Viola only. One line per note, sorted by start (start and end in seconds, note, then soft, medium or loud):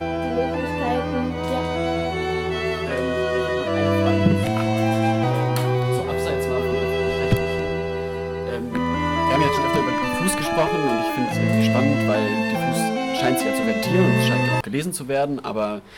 0.00 0.56 E4 soft
0.54 1.34 D4 soft
1.34 1.76 D#4 soft
1.75 2.13 E4 soft
2.13 2.89 F#4 soft
2.89 3.65 F#4 soft
3.67 4.39 E4 medium
4.43 5.25 E4 soft
5.23 5.66 D#4 soft
5.64 6.08 F#4 soft
6.08 8.48 G4 soft
8.74 8.96 B3 soft
8.94 9.17 D4 soft
9.16 9.38 E4 soft
9.37 9.60 G#4 soft
9.58 9.82 E4 soft
9.80 10.03 D4 soft
10.02 10.24 B3 soft
10.23 10.46 D4 soft
10.45 10.68 E4 soft
10.66 10.89 G#4 soft
10.88 11.11 E4 soft
11.10 11.30 D4 soft
11.31 11.54 E3 medium
11.53 11.75 A3 soft
11.73 11.95 C4 soft
11.94 12.15 E4 soft
12.14 12.36 C4 soft
12.34 12.56 A3 soft
12.55 12.77 E3 soft
12.75 12.97 A3 soft
12.96 13.18 C4 soft
13.17 13.42 E4 soft
13.40 13.64 C4 medium
13.63 13.85 A3 soft
13.86 14.09 F#3 medium
14.08 14.30 A3 medium
14.29 14.50 B3 soft
14.49 14.61 D#4 soft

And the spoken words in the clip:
die Möglichkeiten. Ja. Ähm, ja, ich habe noch eine Frage davor. Ähm, so abseits mal von öffentlich-rechtlichen. Ähm, wir haben ja jetzt schon öfter über Diffus gesprochen und ich finde es irgendwie spannend, weil Diffus scheint sich ja zu rentieren und es scheint auch gelesen zu werden, aber